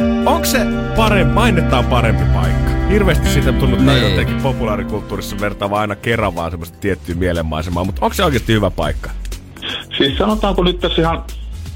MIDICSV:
0, 0, Header, 1, 4, 480
1, 0, Start_track
1, 0, Tempo, 1016949
1, 108, Time_signature, 4, 2, 24, 8
1, 5493, End_track
2, 0, Start_track
2, 0, Title_t, "Ambient pad"
2, 0, Program_c, 0, 92
2, 0, Note_on_c, 0, 58, 75
2, 0, Note_on_c, 0, 67, 74
2, 0, Note_on_c, 0, 74, 68
2, 105, Note_on_c, 0, 48, 73
2, 297, Note_on_c, 0, 64, 73
2, 1192, Note_off_c, 0, 67, 0
2, 1485, Note_on_c, 0, 72, 67
2, 1633, Note_off_c, 0, 74, 0
2, 3946, Note_off_c, 0, 48, 0
2, 3946, Note_off_c, 0, 64, 0
2, 3949, Note_off_c, 0, 58, 0
2, 3949, Note_off_c, 0, 72, 0
2, 5493, End_track
3, 0, Start_track
3, 0, Title_t, "Clean electric guitar"
3, 0, Program_c, 1, 27
3, 1539, Note_on_c, 1, 55, 64
3, 2021, Note_on_c, 1, 58, 59
3, 2496, Note_off_c, 1, 55, 0
3, 2502, Note_on_c, 1, 55, 50
3, 2600, Note_off_c, 1, 58, 0
3, 2983, Note_on_c, 1, 67, 45
3, 3801, Note_off_c, 1, 67, 0
3, 4496, Note_off_c, 1, 55, 0
3, 5493, End_track
4, 0, Start_track
4, 0, Title_t, "Double bass section"
4, 0, Program_c, 2, 48
4, 0, Note_on_c, 2, 39, 74
4, 86, Note_off_c, 2, 39, 0
4, 111, Note_on_c, 2, 36, 78
4, 3925, Note_off_c, 2, 36, 0
4, 5493, End_track
0, 0, End_of_file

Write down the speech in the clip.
Onko se parempi, mainetaan parempi paikka? Hirveästi sitä tunnuttaa Niin. jotenkin populaarikulttuurissa vertaava aina Keravaan semmoista tiettyä mielenmaisemaa, mutta onko se oikeasti hyvä paikka? siis sanotaanko nyt tässä ihan,